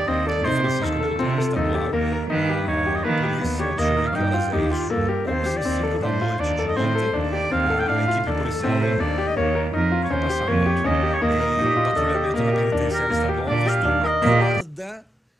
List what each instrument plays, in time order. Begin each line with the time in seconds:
0.07 cello D#2, grand piano C4, oboe D#5
0.26 grand piano A4, oboe D5
0.45 cello C3, grand piano D#4, oboe C5
0.64 grand piano G4
0.82 cello D#2, grand piano D#4, oboe A4
1.00 grand piano A4
1.18 cello C3, grand piano C4, clarinet F4
1.38 grand piano A4
1.55 cello D#2, grand piano D#4, clarinet A4
1.74 grand piano G4
1.92 cello D#2, grand piano A#3, clarinet A#4
2.12 grand piano A#4
2.29 cello D#3, grand piano D#4, oboe B4
2.49 grand piano G4
2.67 cello D#2, grand piano D#4, oboe C#5
2.86 grand piano G4
2.95 oboe D#5
3.03 cello D#3, grand piano A#3, oboe B4
3.23 grand piano G4
3.41 cello D#2, grand piano B3
3.60 grand piano G4, oboe C#5
3.78 cello D#2, grand piano A#3, oboe D#5
3.97 grand piano A#4
4.06 oboe F5
4.15 cello G2, grand piano D#4, oboe G5
4.34 grand piano F4
4.52 cello D#2, grand piano D#4, clarinet G4
4.71 clarinet F4, grand piano G4
4.90 cello G2, grand piano A#3, clarinet A4
5.09 grand piano G4, clarinet A#4
5.27 cello D#2, grand piano C4, clarinet C5
5.46 grand piano G4
5.57 clarinet D5
5.65 cello D#2, grand piano C4
5.83 grand piano A4
6.02 cello A2, grand piano D4, oboe C5
6.21 grand piano F4
6.40 cello D#2, grand piano D4, oboe D5
6.59 grand piano A4
6.67 oboe D#5
6.76 cello A2, grand piano C4, oboe C5
6.95 grand piano A4
7.13 cello D#2, grand piano D4
7.32 grand piano G4, oboe D5
7.51 cello D#2, grand piano C4, oboe F5
7.70 grand piano A4
7.79 oboe G5
7.88 cello A2, grand piano D4, oboe F5
8.08 grand piano F4
8.26 cello D#2, grand piano D4, clarinet A4
8.45 grand piano A4
8.63 cello A2, grand piano C4
8.82 grand piano A4, clarinet C5
9.00 cello D#2, grand piano D4, clarinet D5
9.18 grand piano G4
9.27 clarinet D#5
9.37 cello D#2, grand piano A#3, clarinet C#5
9.55 grand piano A#4
9.73 cello F2, grand piano D#4, oboe A#4
9.92 grand piano F4
10.03 oboe C#5
10.10 cello D#2, grand piano C#4, oboe C5
10.30 grand piano G4
10.47 cello F2, grand piano A#3, oboe C#5
10.66 grand piano G4
10.84 cello D#2, grand piano C#4, oboe D#5
11.03 grand piano G4
11.13 oboe C#5
11.21 cello D#2, grand piano A#3, oboe D#5
11.40 grand piano A#4
11.59 cello A#2, grand piano D#4, clarinet G4
11.77 grand piano F4
11.96 cello D#2, grand piano D4, clarinet A4
12.15 grand piano G4
12.25 clarinet G4
12.34 cello A#2, grand piano A#3, clarinet A#4
12.53 grand piano G4
12.72 cello D#2, grand piano D4
12.91 grand piano G4, oboe A#4
13.10 cello D#2, grand piano A#3
13.29 grand piano G4
13.47 cello A#2, grand piano D4, oboe D5
13.66 grand piano G4, oboe F5
13.85 cello D#2, grand piano D4
14.03 grand piano A#4, oboe D#5
14.22 cello A#2, grand piano A#3
14.41 grand piano G4, oboe D5